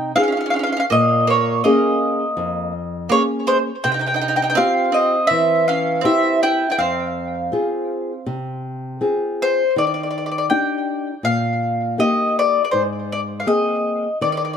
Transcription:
0.00 0.13 C3 medium
0.00 0.11 D#4 medium
0.00 0.11 G5 medium
0.15 0.19 C4 medium
0.15 0.75 D#4 soft
0.15 0.75 F4 soft
0.15 0.76 G#4 soft
0.15 0.22 F5 medium
0.20 0.27 C#4 soft
0.20 0.30 F5 medium
0.28 0.36 C#4 medium
0.32 0.39 F5 medium
0.37 0.45 C#4 soft
0.37 0.47 F5 medium
0.46 0.53 C#4 medium
0.50 0.58 C#4 medium
0.50 0.55 F5 medium
0.56 0.66 C#4 medium
0.56 0.62 F5 soft
0.63 0.74 C#4 soft
0.63 0.69 F5 medium
0.72 0.77 F5 medium
0.77 0.83 C#4 medium
0.77 0.85 F5 medium
0.90 1.62 A#2 medium
0.90 1.26 A#3 medium
0.90 1.27 D#5 medium
1.27 1.60 A#3 medium
1.27 1.62 C#5 medium
1.64 2.72 A#3 medium
1.64 2.23 A#3 soft
1.64 2.23 C#4 soft
1.64 2.23 G#4 medium
1.64 2.72 D#5 medium
2.37 3.08 F2 medium
3.09 3.20 A#3 medium
3.09 3.69 A#3 soft
3.09 3.70 C#4 soft
3.09 3.70 G#4 medium
3.09 3.22 C#5 loud
3.47 3.57 G#3 medium
3.47 3.57 C5 medium
3.84 4.56 C3 medium
3.84 3.91 C4 medium
3.84 3.90 G5 loud
3.92 3.98 D#4 medium
3.92 4.00 G5 medium
3.99 4.05 D#4 soft
3.99 4.06 G5 medium
4.06 4.13 D#4 soft
4.06 4.15 G5 medium
4.14 4.20 D#4 medium
4.14 4.21 G5 medium
4.21 4.27 D#4 medium
4.21 4.28 G5 medium
4.28 4.36 D#4 medium
4.28 4.35 G5 medium
4.36 4.41 D#4 medium
4.36 4.42 G5 medium
4.42 4.50 D#4 medium
4.42 4.48 G5 medium
4.50 4.57 D#4 soft
4.50 4.57 G5 medium
4.55 4.91 C4 medium
4.55 5.16 C4 medium
4.55 5.16 F4 soft
4.55 5.16 G4 medium
4.55 4.97 F5 medium
4.92 5.26 C4 medium
4.92 5.31 D#5 medium
5.27 6.02 E3 medium
5.27 5.65 C4 medium
5.27 5.64 E5 loud
5.68 6.01 C#4 medium
5.68 6.01 F5 medium
6.01 6.38 C4 medium
6.01 6.63 C4 medium
6.01 6.64 E4 soft
6.01 6.64 G4 medium
6.01 6.42 E5 loud
6.43 6.69 E4 medium
6.43 6.70 G5 medium
6.70 6.77 E4 medium
6.70 6.78 G5 medium
6.78 7.50 F2 medium
6.78 8.98 C4 medium
6.78 8.97 F5 medium
7.52 8.11 C4 soft
7.52 8.12 F4 soft
7.52 8.12 G#4 medium
8.26 8.99 C3 medium
9.01 9.61 C4 soft
9.01 9.61 F4 soft
9.01 9.61 G#4 medium
9.42 9.75 C5 loud
9.76 10.48 D#3 medium
9.76 9.85 D5 medium
9.87 9.93 D5 medium
9.94 10.01 D5 medium
10.03 10.09 D5 soft
10.11 10.17 D5 medium
10.18 10.24 D5 soft
10.26 10.30 D5 soft
10.31 10.37 D5 soft
10.38 10.45 D5 medium
10.50 11.10 D4 soft
10.50 11.10 D#4 soft
10.50 11.11 G4 medium
10.50 11.24 G5 medium
11.23 11.96 A#2 medium
11.23 11.95 F5 medium
11.98 12.58 A#3 soft
11.98 12.58 D#4 soft
11.98 12.58 G4 medium
11.98 12.36 D#5 medium
12.39 12.63 D5 medium
12.65 12.71 D5 medium
12.71 13.45 G#2 medium
12.71 12.82 C5 medium
13.12 13.20 D5 medium
13.40 13.47 F5 medium
13.46 14.06 A#3 soft
13.46 14.06 C4 soft
13.46 14.06 G#4 medium
13.46 14.17 D#5 medium
14.21 14.56 D#3 medium
14.21 14.29 D5 medium
14.32 14.36 D5 medium
14.37 14.43 D5 medium
14.45 14.52 D5 soft

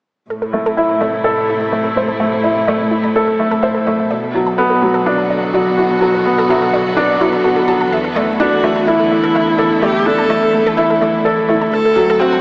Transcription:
0.30 4.08 A2 medium
0.30 4.11 C3 medium
0.30 0.35 A4 medium
0.42 4.77 E4 medium
0.42 0.45 A4 medium
0.48 4.10 A3 medium
0.53 0.67 A3 medium
0.53 0.59 A3 medium
0.66 0.74 A4 medium
0.77 1.00 E4 medium
0.77 0.85 E5 medium
0.84 12.41 A4 medium
0.89 0.94 A4 medium
1.01 1.24 A3 medium
1.01 1.06 D5 medium
1.24 1.38 A4 medium
1.24 1.33 D5 medium
1.49 1.54 E4 medium
1.61 1.66 A5 medium
1.72 1.95 A3 medium
1.72 1.78 A4 medium
1.84 1.88 A4 medium
1.96 2.02 A3 medium
1.96 2.10 C5 medium
2.08 2.16 A4 medium
2.20 2.43 A3 medium
2.20 2.28 E5 medium
2.32 2.37 A4 medium
2.44 2.67 E4 medium
2.44 2.49 D5 medium
2.68 2.91 A3 medium
2.68 2.75 D5 medium
2.91 2.97 E4 medium
3.03 3.09 A5 medium
3.15 3.21 A4 medium
3.15 3.29 A4 medium
3.27 3.31 A4 medium
3.39 3.44 A3 medium
3.39 3.62 A3 medium
3.51 3.59 A4 medium
3.63 3.86 C5 medium
3.63 3.71 E5 medium
3.75 3.80 A4 medium
3.87 4.01 A3 medium
3.87 3.92 D5 medium
4.10 7.89 B2 medium
4.10 12.41 D3 medium
4.10 4.18 D5 medium
4.34 4.48 F#3 medium
4.34 11.72 B3 medium
4.34 4.40 E4 medium
4.47 4.52 A5 medium
4.58 4.81 B3 medium
4.58 9.31 F#4 medium
4.58 4.63 A4 medium
4.70 4.73 A4 medium
4.82 5.05 F#3 medium
4.82 4.88 A3 medium
4.94 5.02 A4 loud
5.06 5.20 D4 medium
5.06 5.14 E5 medium
5.18 5.23 A4 medium
5.30 5.35 D5 medium
5.53 5.76 F#3 medium
5.53 5.62 D5 medium
5.77 5.83 E4 medium
5.77 5.91 F#4 medium
5.90 5.95 A5 medium
6.01 6.24 F#3 medium
6.01 6.07 A4 medium
6.15 6.17 A4 medium
6.25 6.31 A3 medium
6.25 6.48 B3 medium
6.38 6.45 A4 medium
6.49 6.72 F#3 medium
6.49 6.57 E5 medium
6.62 6.67 A4 medium
6.73 6.78 D5 medium
6.97 7.10 D4 medium
6.97 7.04 D5 medium
7.21 7.43 F#3 medium
7.21 7.26 E4 medium
7.33 7.38 A4 medium
7.44 7.67 F#4 medium
7.44 7.52 A4 medium
7.56 7.61 A4 medium
7.68 7.82 F#3 medium
7.68 7.73 A5 medium
7.81 7.85 A5 medium
7.92 11.70 E2 medium
7.92 8.00 E5 medium
8.04 12.41 E4 medium
8.04 8.09 A4 medium
8.16 8.29 A3 medium
8.16 8.21 D5 medium
8.39 8.62 D4 medium
8.39 8.88 F#4 medium
8.39 8.47 D5 medium
8.64 8.86 A3 medium
8.64 8.69 E4 medium
8.76 8.81 A5 medium
8.87 9.83 E4 medium
8.87 9.01 E4 medium
8.87 8.93 A4 medium
9.00 9.02 A4 medium
9.12 9.16 A3 medium
9.23 9.31 A4 medium
9.35 9.57 A3 medium
9.35 9.43 E5 medium
9.47 9.52 A4 medium
9.58 9.72 A4 medium
9.58 9.64 D5 medium
9.81 10.05 A3 medium
9.81 10.07 G4 medium
9.81 9.90 D5 medium
10.05 10.29 D4 medium
10.05 10.11 E4 medium
10.05 10.77 A4 medium
10.18 10.23 A5 medium
10.30 10.52 A3 medium
10.30 10.35 A4 medium
10.43 10.45 A4 medium
10.54 10.59 A3 medium
10.66 10.74 A4 medium
10.77 10.91 E4 medium
10.77 10.85 E5 medium
10.90 10.95 A4 medium
11.01 11.24 A3 medium
11.01 11.07 D5 medium
11.25 11.48 A4 medium
11.25 11.33 D5 medium
11.49 11.62 A3 medium
11.49 11.55 E4 medium
11.61 11.66 A5 medium
11.72 12.41 D2 medium
11.72 12.21 A4 loud
11.72 11.78 A4 medium
11.85 12.41 F#4 medium
11.85 11.88 A4 medium
11.90 12.41 C4 medium
11.96 12.10 F#3 medium
11.96 12.02 A3 medium
12.10 12.17 A4 medium
12.19 12.41 C4 medium
12.19 12.41 F#4 medium
12.19 12.29 E5 medium
12.33 12.38 A4 medium

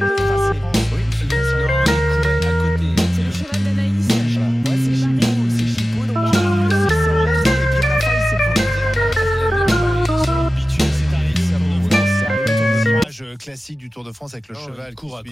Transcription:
0.01 0.52 G4 medium
0.17 0.71 G1 medium
0.17 ride medium
0.74 1.28 A1 medium
0.74 snare medium
0.74 hi-hat pedal medium
0.74 ride medium
1.12 ride soft
1.29 1.83 C2 medium
1.29 1.67 A#4 medium
1.29 ride medium
1.69 1.86 C5 medium
1.84 2.39 D2 medium
1.84 2.23 A#4 medium
1.84 snare medium
1.84 hi-hat pedal medium
1.84 ride medium
2.23 2.76 A#4 medium
2.23 ride soft
2.40 2.95 E2 medium
2.40 ride medium
2.96 3.31 F2 medium
2.96 snare medium
2.96 hi-hat pedal medium
2.96 ride medium
3.34 3.43 F2 soft
3.34 ride soft
3.52 4.07 G2 medium
3.52 ride medium
4.08 4.62 A#2 medium
4.08 snare medium
4.08 hi-hat pedal medium
4.08 ride medium
4.64 5.19 C3 medium
4.64 ride medium
5.20 5.75 A#2 medium
5.20 snare medium
5.20 hi-hat pedal medium
5.20 ride medium
5.59 ride soft
5.77 6.31 A2 medium
5.77 ride medium
6.16 6.33 E4 medium
6.32 6.86 G2 medium
6.32 6.70 F4 medium
6.32 snare medium
6.32 hi-hat pedal medium
6.32 ride medium
6.70 6.89 G4 medium
6.70 ride medium
6.87 7.42 D#2 medium
6.87 7.25 A4 medium
6.87 ride medium
7.27 7.44 A#4 medium
7.43 7.98 C2 medium
7.43 7.81 C5 medium
7.43 snare medium
7.43 hi-hat pedal medium
7.43 ride medium
7.82 8.00 D5 loud
7.82 ride medium
7.98 8.53 A1 medium
7.98 ride medium
8.03 8.37 D#5 loud
8.39 8.56 D5 loud
8.55 9.09 G1 medium
8.55 snare medium
8.55 hi-hat pedal medium
8.55 ride medium
8.59 8.93 C5 medium
8.93 9.13 A#4 loud
8.93 ride medium
9.11 9.65 F1 medium
9.11 ride medium
9.16 9.50 A4 medium
9.52 9.68 G4 loud
9.67 10.21 A1 medium
9.67 snare medium
9.67 hi-hat pedal medium
9.67 ride medium
9.72 10.05 F4 medium
10.05 10.25 D#4 medium
10.05 ride medium
10.22 10.76 C2 medium
10.22 ride medium
10.27 10.48 E4 medium
10.78 11.32 D2 medium
10.78 snare medium
10.78 hi-hat pedal medium
10.78 ride medium
11.34 11.88 F2 medium
11.34 ride medium
11.90 12.24 G2 medium
11.90 12.28 D5 medium
11.90 snare medium
11.90 hi-hat pedal medium
11.90 ride medium
12.27 12.37 G2 soft
12.27 12.47 C5 loud
12.45 13.00 A2 medium
12.45 12.83 C#5 loud
12.45 ride medium
12.86 13.02 A#4 medium

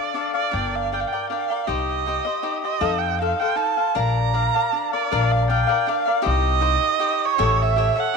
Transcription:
0.00 0.13 D4 soft
0.00 0.14 A4 soft
0.00 0.14 D5 soft
0.00 0.33 D5 medium
0.00 0.15 F5 medium
0.14 0.35 D4 medium
0.14 0.34 A4 soft
0.14 0.33 D5 medium
0.14 0.32 F5 medium
0.34 0.51 A4 soft
0.34 0.77 D5 medium
0.34 0.52 D5 soft
0.34 0.53 F5 soft
0.51 1.03 G1 medium
0.51 0.91 D4 medium
0.51 0.91 A#4 medium
0.51 0.91 D5 medium
0.51 0.92 G5 medium
0.75 0.95 F5 medium
0.92 1.12 D4 soft
0.92 1.12 A#4 soft
0.92 1.12 D5 soft
0.92 1.02 G5 medium
0.92 1.11 G5 soft
1.00 1.09 F5 medium
1.08 1.29 G5 medium
1.13 1.29 A#4 soft
1.13 1.29 D5 soft
1.13 1.30 G5 soft
1.30 1.50 D4 soft
1.30 1.50 A#4 soft
1.30 1.50 D5 soft
1.30 1.68 F5 medium
1.30 1.49 G5 medium
1.50 1.67 A#4 soft
1.50 1.68 D5 soft
1.50 1.68 G5 soft
1.67 2.17 C2 medium
1.67 2.05 D#4 medium
1.67 2.05 G4 medium
1.67 2.06 C5 medium
1.67 2.62 D#5 medium
1.67 2.06 D#5 medium
2.06 2.26 D#4 soft
2.06 2.26 G4 medium
2.06 2.25 C5 soft
2.06 2.24 D#5 medium
2.25 2.42 G4 soft
2.25 2.42 C5 medium
2.25 2.43 D#5 medium
2.43 2.63 D#4 soft
2.43 2.63 G4 medium
2.43 2.63 C5 medium
2.43 2.63 D#5 soft
2.62 2.81 G4 soft
2.62 2.81 C5 soft
2.62 3.00 D#5 medium
2.62 2.81 D#5 soft
2.81 3.31 F2 medium
2.81 3.19 D#4 medium
2.81 3.19 A4 medium
2.81 3.20 C5 medium
2.81 3.22 F5 medium
2.98 3.20 G5 medium
3.19 3.40 D#4 soft
3.19 3.40 A4 medium
3.19 3.40 C5 soft
3.19 3.41 F5 medium
3.19 3.39 F5 medium
3.40 3.56 A4 soft
3.40 3.55 C5 soft
3.40 3.56 F5 soft
3.40 3.58 G5 medium
3.55 3.77 D#4 soft
3.55 3.77 A4 soft
3.55 3.77 C5 medium
3.55 3.76 F5 medium
3.55 3.98 A5 medium
3.77 3.95 A4 soft
3.77 3.95 C5 soft
3.77 3.95 F5 soft
3.95 4.46 A#1 medium
3.95 4.33 D4 medium
3.95 4.32 A#4 medium
3.95 4.33 D5 medium
3.95 4.34 F5 medium
3.95 4.92 A#5 medium
4.34 4.54 D4 soft
4.34 4.54 A#4 soft
4.34 4.55 D5 soft
4.34 4.53 F5 medium
4.55 4.72 A#4 soft
4.55 4.72 D5 soft
4.55 4.72 F5 soft
4.72 4.93 D4 soft
4.72 4.92 A#4 soft
4.72 4.92 D5 medium
4.72 4.90 F5 soft
4.91 5.10 A#4 soft
4.91 5.33 D5 medium
4.91 5.11 D5 soft
4.91 5.10 F5 soft
5.12 5.62 A#1 medium
5.12 5.48 D4 medium
5.12 5.48 A#4 medium
5.12 5.49 D5 medium
5.12 5.49 F5 medium
5.32 5.49 F5 medium
5.50 5.69 D4 medium
5.50 5.68 A#4 medium
5.50 5.68 D5 medium
5.50 5.66 F5 medium
5.50 5.90 G5 medium
5.67 5.87 A#4 soft
5.67 5.87 D5 medium
5.67 5.86 F5 medium
5.87 6.07 D4 medium
5.87 6.07 A#4 medium
5.87 6.06 D5 medium
5.87 6.26 F5 medium
5.87 6.04 F5 medium
6.05 6.22 A#4 soft
6.05 6.23 D5 soft
6.05 6.23 F5 soft
6.22 6.59 D#4 medium
6.22 6.60 G4 medium
6.22 6.61 C5 medium
6.22 6.60 D#5 medium
6.26 6.75 C2 loud
6.26 7.26 D#5 loud
6.60 6.98 D#4 medium
6.60 6.98 G4 medium
6.60 7.00 C5 medium
6.60 7.00 D#5 medium
6.99 7.38 D#4 medium
6.99 7.37 G4 medium
6.99 7.38 C5 medium
6.99 7.38 D#5 medium
7.25 7.63 C#5 loud
7.38 7.89 A1 medium
7.38 7.75 G4 medium
7.38 7.76 A4 medium
7.38 7.77 C#5 medium
7.38 7.77 E5 loud
7.62 8.01 E5 medium
7.76 7.96 G4 medium
7.76 7.97 A4 soft
7.76 7.96 C#5 medium
7.76 7.95 E5 medium
7.96 8.14 A4 soft
7.96 8.15 C#5 medium
7.96 8.14 E5 soft
7.96 8.17 F#5 medium
8.14 8.17 G4 medium

